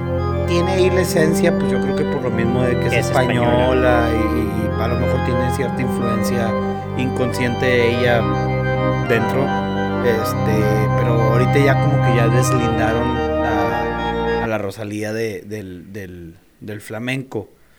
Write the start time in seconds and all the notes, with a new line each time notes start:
Already playing: F1 F2
0.04 C3
0.18 G#4
0.32 D5
0.46 C5
0.60 G#5
0.74 D5
0.88 C5
1.02 G1 G2
1.17 D3
1.32 G4
1.45 D5
1.59 B4
1.73 G5
1.87 D5
2.02 B4
2.15 F1 F2
2.30 F3
2.44 G4
2.58 D5
2.72 B4
2.86 G5
3.01 D5
3.15 B4
3.29 D#1 D#2
3.43 D#3
3.57 G4
3.71 D#5
3.86 C5
3.99 G5
4.13 C5
4.28 G4
4.42 F1 F2
4.56 C3
4.71 G#4
4.85 D#5
4.99 C5
5.13 G#5
5.28 C5
5.43 G#4
5.57 G1 G2
5.72 G3
5.86 G4
6.01 D#5
6.15 C5
6.30 G5
6.45 C5
6.59 G4
6.73 G1 G2
6.88 D3
7.03 G4
7.18 D5
7.32 B4
7.46 G5
7.61 D5
7.75 B4
7.90 C2 C3 D#5
8.05 C5 G5
8.19 C4 D#4
8.33 C5 G5
8.48 C5
8.62 C5 G5
8.76 C4 D#4
8.91 C5 G5
9.04 G1 G2 F5
9.18 B4 G5
9.33 D4 F4
9.46 B4 G5
9.61 B4
9.75 B4 G5
9.89 D4 F4
10.04 B4 G5
10.18 C1 C2 D#5
10.32 C5 G5
10.46 D#4
10.60 C5 G5
10.74 C5
10.89 C5 G5
11.02 D#4
11.16 C5 G5
11.30 G2 D#5
11.45 C5 G5
11.58 D#4
11.73 C5 G5
11.87 C5
12.01 C5 G5
12.15 D#4
12.29 C5 G5
12.43 D#1 D#2 D#5
12.57 A#4 G5
12.72 D#4
12.86 A#4 G5
13.00 A#4
13.14 A#4 G5
13.28 D#4
13.42 A#4 G5
13.56 A#1 A#2 D5
13.70 A#4 G#5
13.84 D4
13.98 A#4 G#5
14.13 A#4
14.26 A#4 G#5
14.40 D4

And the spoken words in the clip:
Tiene ahí la esencia, pues yo creo que por lo mismo de que, Que es, es española. española, y, y a lo mejor tiene cierta influencia inconsciente de ella dentro. Este, pero ahorita ya como que ya deslindaron a, a la Rosalía de- del, del, del flamenco.